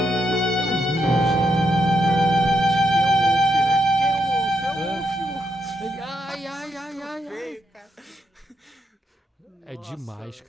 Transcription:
Already playing: B1 B3 C4 F#4 A4 F#5
0.31 C4 F#4 A4
0.67 C4 F#4 A4
1.00 E1 B1 G5
2.04 E4 G4
2.09 B4

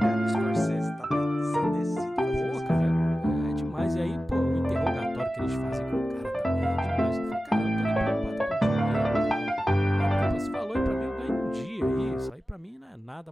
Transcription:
0.01 A2 C#4 F4 F5
0.35 G4 G5
0.55 E3 A3 C#4
1.04 E6
1.10 D3 F4 D5 D6
1.54 A#4 A#5
1.62 F3 A3 D4 A4 A5
1.96 F4 F5
2.18 C3 E4 G4 G5
2.69 E2 E3
3.23 D2 D3
3.78 E2 E3
4.31 F1 F2 C5
4.65 D5
4.76 E5
4.86 A3 C4 F4 G5
5.02 F5
5.20 E5
5.39 C2 C3
5.72 D5
5.92 A#3 C4 G4
6.25 C5
6.35 D5
6.44 F1 F2 E5
6.63 F5
6.78 G5
6.89 F5
6.98 A3 C4 F4 E5
7.32 F5
7.52 A1 A2 G5
7.85 E5
7.96 C#5
8.06 A3 C#4 E4 D5
8.40 C#5
8.51 E5
8.61 D1 D2 D5
8.78 F5
8.94 E5
9.05 D5
9.14 A3 D4 F4 E5
9.31 G5
9.48 F5
9.58 A5
9.67 G1 G2 G5
10.00 F5
10.11 D5
10.21 B3 D4 F4 E5
10.54 D5
10.75 C2 C3 C5
11.28 A3 C4 F4
11.81 C2 C3

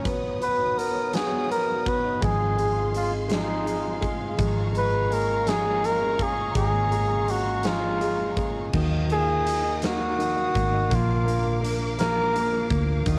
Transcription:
Already playing: A#3 C#4 C#5
0.04 B1 F#3 B3 D#6, kick, closed hi-hat
0.23 B3
0.40 F#4 B4, closed hi-hat
0.59 D#4
0.77 B3 A#4, closed hi-hat
0.95 D#4
1.13 F#3 F#4 G#4, snare, closed hi-hat
1.32 B3
1.49 B3 F#4 A#4, closed hi-hat
1.68 D#4
1.85 B3 F#4 B4, kick, closed hi-hat
2.04 D#4
2.21 G#1 F3 G#3 G#4 F5 C6, kick, closed hi-hat
2.40 C4
2.57 G#3 G#4, closed hi-hat
2.77 D#4
2.92 G#3 C4, closed hi-hat
2.97 F4
3.11 D#4
3.29 F3 G#3, snare, closed hi-hat
3.33 D#4
3.47 C4
3.65 G#3 G#4, closed hi-hat
3.83 D#4
4.01 G#3 C4, kick, closed hi-hat
4.19 D#4
4.37 G#1 F3 G#3 A#5 C#6, kick, closed hi-hat
4.73 G#3 G#4, closed hi-hat
4.78 B4
4.92 C#4
5.10 G#3 A#3 A#4, closed hi-hat
5.28 C#4
5.46 F3 G#3 G#4, snare, closed hi-hat
5.64 A#3
5.83 G#3 G#4 A#4, closed hi-hat
6.01 C#4
6.18 G#3 A#3, kick, closed hi-hat
6.22 G#4
6.37 C#4
6.55 G#1 G#3 G#4, kick, closed hi-hat
6.73 A#3
6.91 G#3 G#4, closed hi-hat
7.10 C#4
7.28 G#3 A#3 F#4, closed hi-hat
7.46 C#4
7.63 F3 G#3 F4, snare, closed hi-hat
7.82 A#3
8.00 G#3 G#4, closed hi-hat
8.18 C#4
8.37 G#3 A#3, kick, closed hi-hat
8.55 C#4
8.73 D#2 D#3 F#3 F5 D#6, kick, crash
8.91 D#4
9.09 A#3 F4 G#4, closed hi-hat
9.28 D#4
9.47 D#4, closed hi-hat
9.64 D#4
9.82 F#3 A#3 F#4, snare, closed hi-hat
10.00 D#4
10.18 D#3, closed hi-hat
10.37 D#4
10.55 G#1 A#3, kick, closed hi-hat
10.73 D#4
10.90 A#1 F3 A#3 A#4 D6, kick, closed hi-hat
10.95 F4
11.08 A#3
11.26 A#3 D4, closed hi-hat
11.45 A#3
11.61 A#3 D4, closed hi-hat
11.81 A#3
11.99 F3 A#3 A#4, snare, closed hi-hat
12.17 A#3
12.35 A#3 D4, closed hi-hat
12.53 A#3
12.71 D2 A#3 D4, kick, closed hi-hat
12.87 A#3
13.05 D#2 D#3 F#3 D#6, kick, closed hi-hat

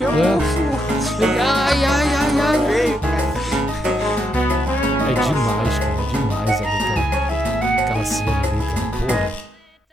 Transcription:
Already playing: G#1 B2
0.06 A#2 A#3 A#4 A#5, high conga, high timbale, maracas
0.23 high conga, high timbale, low agogo, short guiro, maracas
0.39 C#2 G#2 D#3 G#3 G#4 E5, short guiro, maracas
0.56 high conga, low timbale, low agogo, long guiro, claves, maracas
0.71 A#1 G#2 G#3 B3 B4 B5, high conga, low timbale, maracas
0.88 G#1 C#3, high conga, low timbale, low agogo, short guiro, claves, maracas
1.05 D#4 D#5 D#6, low timbale, low agogo, short guiro, maracas
1.21 F#2 D#3 F#3 D#4 D#5, cowbell, high conga, low agogo, long guiro, maracas
1.37 G#2 G#3, high conga, low agogo, claves, maracas
1.54 F#3 F#4 F#5, cowbell, high conga, low timbale, low agogo, short guiro, maracas
1.70 C#2 B2 B3, cowbell, high conga, short guiro, maracas
1.87 G#2 E3 G#3 E4 E5, cowbell, high conga, low conga, low agogo, long guiro, claves, maracas
2.03 F#2 F#3 G#3 G#4 G#5, high conga, low conga, maracas
2.20 G#1 C#3 B3 B4 B5, cowbell, high conga, low timbale, low agogo, short guiro, maracas
2.36 G#2 D#3 G#3 D#4 D#5, high conga, short guiro, maracas
2.53 A#2 B2 A#3, cowbell, low agogo, long guiro, claves, maracas
2.70 A#3 A#4 A#5, high conga, maracas
2.86 G#2 G#3, cowbell, high conga, low timbale, low agogo, short guiro, maracas
3.02 C#2 D#3 E3 G#3 E4 G#4 E5, short guiro, maracas
3.18 cowbell, high conga, low agogo, long guiro, claves, maracas
3.34 A#1 B3 B4 B5, high conga, maracas
3.51 G#1 C#3, cowbell, high conga, low timbale, low agogo, short guiro, claves, maracas
3.67 D#4 D#5 D#6, low agogo, short guiro, maracas
3.84 F#2 D#3 F#3 D#4 D#5, cowbell, high conga, low agogo, long guiro, maracas
4.00 G#2 G#3, high conga, low agogo, claves, maracas
4.17 F#3 F#4 F#5, cowbell, high conga, low timbale, low agogo, short guiro, maracas
4.33 C#2 B2 B3, cowbell, high conga, short guiro, maracas
4.50 E3 E4 E5, cowbell, high conga, low conga, low agogo, long guiro, claves, maracas
4.66 C#3 G#3 C#4 G#4 G#5, high conga, low conga, maracas
4.82 G#1 C#3 B3 B4 B5, cowbell, high conga, low timbale, low agogo, short guiro, maracas
4.99 D#3 D#4 D#5, high conga, short guiro, maracas
5.15 B2 B3, cowbell, high conga, low agogo, long guiro, claves, maracas
5.32 G#2 G#3 A#3 A#4 A#5, high conga, maracas
5.48 cowbell, high conga, low timbale, low agogo, short guiro, maracas
5.65 C#2 D#3 G#3 G#4 E5, high timbale, short guiro, maracas
5.81 G#2 G#3, cowbell, high conga, low agogo, long guiro, claves, maracas
5.97 B3 B4 B5, high conga, low timbale, maracas
6.14 G#1 C#3, cowbell, high conga, low timbale, low agogo, short guiro, claves, maracas
6.30 D#4 D#5 D#6, high conga, low timbale, low agogo, short guiro, maracas
6.47 D#3 D#4 D#5 F#5, cowbell, high conga, low agogo, long guiro, maracas
6.63 A#5, high conga, low agogo, claves, maracas
6.80 F#3 F#4 G#4, cowbell, high conga, low timbale, low agogo, short guiro, maracas
6.96 C#2 E3 E4 G#4 G#5, cowbell, high conga, short guiro, maracas
7.12 C#3 C#4 C#5, cowbell, high conga, low conga, low agogo, long guiro, claves, maracas
7.29 E3 E4 G#4 E5, high conga, low conga, maracas
7.45 G#1, cowbell, high conga, low timbale, low agogo, short guiro, maracas
7.61 B2 B3 B4 F#5, high conga, short guiro, maracas
7.78 cowbell, low agogo, long guiro, claves, maracas
7.95 D#3 D#4 G#4 G#5, high conga, maracas
8.10 G#5, cowbell, high conga, low timbale, low agogo, short guiro, maracas
8.27 C#2 C#3 C#4 C#5, short guiro, maracas
8.43 E3 E4 G#4, cowbell, high conga, low agogo, long guiro, claves, maracas
8.60 E3 E4 G#4, high conga, maracas
8.75 G#1, cowbell, high conga, low timbale, low agogo, short guiro, claves, maracas
8.92 B2 B3 B4, high conga, low agogo, short guiro, maracas
9.08 G#1 G#3 D#4 G#4 A#4 B4 D#5, low bongo, low conga, low timbale, long guiro, claves, maracas

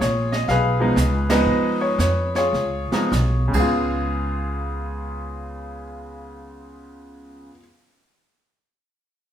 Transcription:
Already playing: F4 G#4
0.01 A#1 C#5, snare, hi-hat pedal
0.32 D#5, snare
0.48 B1 G#4 B4 F5, brush sweep, snare
0.80 F3 G#3 B3 D#4
0.96 C#2, snare, hi-hat pedal
1.30 F3 G#3 B3 D#4 G#4 B4 D#5, snare, ride
1.46 G#2, brush sweep
1.81 C#5
1.98 F2 C#5, snare, hi-hat pedal
2.35 F4 G#4 C#5, snare
2.53 C#2, brush sweep, snare
2.91 F3 G#3 B3 D#4, muted upright bass stroke, snare
3.12 B1, snare, hi-hat pedal
3.48 C#3 G#3
3.53 C#2 B3 G#4, kick, crash
3.60 F4

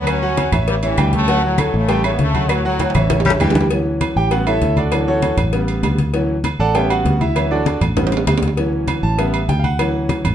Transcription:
Already playing: D2 F#3 F#4 F#5
0.07 F#3 C#4, cowbell, high conga, low agogo, claves
0.22 F#3 F#4 F#5, high conga
0.37 cowbell, high conga, low agogo
0.52 A1 C#4 C#5 E5, cowbell, high conga, low conga, low agogo, claves
0.67 C#3 G3, cowbell, high conga
0.83 G2 E3 C#4 C#5 E5, high conga, low agogo
0.98 D2 G3 G4 G5, cowbell, high conga, low agogo, claves
1.13 C#3 A3, cowbell, high conga
1.28 F#3 F#4 F#5, cowbell
1.43 A2 F#3, high conga
1.58 A3 A4 C#5, cowbell, high conga, low agogo, claves
1.73 A1 C#3 A3, high conga
1.89 G3 G4 G5, cowbell, high conga, low agogo
2.04 C#3 A3 C#4 C#5 E5, high conga, low agogo, claves
2.12 B3
2.19 D2 C#3 A3, cowbell, high conga
2.34 F#3 F#4 F#5, high conga, low agogo
2.49 A2 F#3, cowbell, high conga, low agogo, claves
2.64 A2 F#3 F#4 F#5, high conga
2.79 cowbell, high conga, high timbale, low agogo
2.90 high timbale
2.95 A1 G2 E3 C#4 C#5 E5, cowbell, high conga, low agogo, claves
3.10 cowbell, high bongo, high conga, high timbale
3.20 low timbale
3.25 G3 C#4 C#5 E5, high conga, low agogo
3.30 high bongo
3.40 D2 E3 G3 G4 G5, cowbell, low conga, low timbale, low agogo, claves
3.50 low bongo, low timbale
3.55 cowbell, low conga
3.61 low bongo, low timbale
3.71 E3 F#3 C#4, cowbell, high conga
3.86 high conga
4.01 cowbell, high conga, low agogo
4.16 A1 G4 G5, high conga
4.31 C#3 G3 B3 F#4 F#5, cowbell, high conga, low agogo
4.46 E4 A4 C#5 E5, high conga, low agogo
4.61 D2, cowbell, high conga
4.77 D4 F#4 A4 D5, high conga, low agogo
4.92 E3 F#3 C#4, cowbell, high conga, low agogo
5.07 C#4 F#4 A4 C#5, high conga
5.22 cowbell, high conga, low agogo
5.37 A1, cowbell, high conga, low conga, low agogo
5.53 C#3 G3 B3, cowbell, high conga
5.68 high conga, low agogo
5.83 D2, cowbell, high conga, low timbale, low agogo
5.98 cowbell, high conga
6.14 E3 F#3 C#4, cowbell
6.29 high conga
6.44 cowbell, high conga, low agogo
6.59 A1 A4 D5 F#5 A5, high conga
6.74 C#3 G3 B3 G4 C#5 E5 G5, cowbell, high conga, low agogo
6.90 F#4 F#5, high conga, low agogo
7.05 D2, cowbell, high conga, low timbale
7.21 E4 E5, high conga, low agogo
7.35 E3 F#3 C#4, cowbell, high conga, low agogo
7.51 D4 F#4 A4 D5, high conga
7.66 cowbell, high bongo, high conga, low agogo
7.81 A1, cowbell, low bongo, high conga, low conga, low agogo
7.96 C#3 G3 B3, cowbell, high bongo, high conga, low conga, high timbale
8.07 high timbale
8.12 low bongo, high conga, low agogo
8.17 low timbale
8.27 D2, cowbell, low bongo, high conga, low timbale, low agogo
8.38 low timbale
8.42 cowbell, low bongo, high conga
8.48 low timbale
8.57 E3 F#3 C#4, cowbell, high conga
8.73 high conga
8.88 cowbell, high conga, low agogo
9.03 A1 A5, high conga
9.18 C#3 G3 B3 E5, cowbell, high conga, low agogo
9.33 high conga, low agogo
9.49 D2 G5, cowbell, high conga, low timbale
9.59 F5
9.64 F#5, high conga, low agogo
9.79 E3 F#3 C#4, cowbell, high conga, low agogo
9.94 high conga
10.09 cowbell, high conga, low agogo
10.25 A1, cowbell, high conga, low conga, low agogo

